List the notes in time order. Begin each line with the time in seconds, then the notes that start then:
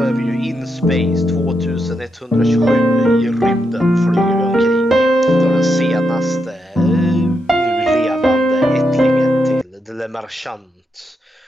Already playing: C3 D#3 A#3 A#4
0.83 F2 D#3 A3
2.31 A#2 D3 A4
2.62 D5
2.67 C4 C5
3.05 A#3 A#4
3.42 G3 G4
3.80 F3 F4
4.17 G3 G4
4.54 A#3 A#4
4.91 C4 C5
5.27 D3 F3 C4
6.75 G2 F3 B3
7.49 F4 F5
7.86 D#4 D#5
8.24 C4 C5
8.62 C3 E3 D4 B4 D5
8.99 C4 C5